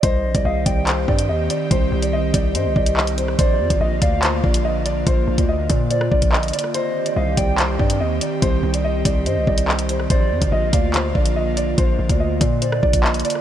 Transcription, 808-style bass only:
X:1
M:4/4
L:1/16
Q:1/4=143
K:Cm
V:1 name="808-style bass" clef=bass
C,,2 B,,, C,, C,,2 C,,4 G,,2 E,,2 z2 | C,,2 C,,4 C,,2 G,, C,, C,,6 | B,,,2 F,, A,,, B,,,2 D,,4 B,,,6 | B,,,2 B,,, D,,3 B,,4 B,,,4 z2 |
z4 C,,2 C,,4 G,,2 E,,2 z2 | C,,2 C,,4 C,,2 G,, C,, C,,6 | B,,,2 F,, A,,, B,,,2 D,,4 B,,,6 | B,,,2 B,,, D,,3 B,,4 B,,,4 z2 |]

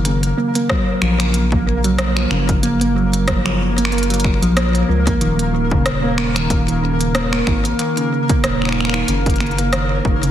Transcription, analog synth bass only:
X:1
M:4/4
L:1/16
Q:"Swing 16ths" 1/4=93
K:Ebm
V:1 name="Analog synth bass" clef=bass
G,,,2 z4 B,,,8 G,,,2- | G,,,8- G,,,3 B,,,3 D,,2 | E,,,12- E,,,2 A,,,2 | z4 E,,,4 G,,,6 G,,,2 |]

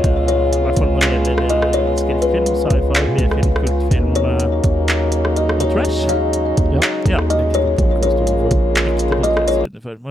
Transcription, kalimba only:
X:1
M:4/4
L:1/8
Q:1/4=124
K:Ebm
V:1 name="Kalimba"
z d4- d e d | z c4- c z2 | z d4- d e d | z f4- f e d |
z d4- d e d |]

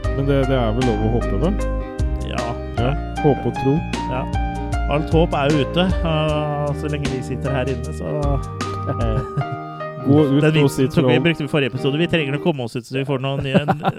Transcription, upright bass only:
X:1
M:4/4
L:1/16
Q:"Swing 16ths" 1/4=77
K:Eb
V:1 name="Upright bass" clef=bass
A,,,4 A,,,4- A,,, z C,,4 B,,,2- | B,,,3 B,,,3 B,,,4 B,,,4 E,,2 | E,,4 E,,4- E,, z G,,4 D,,2 | z16 |]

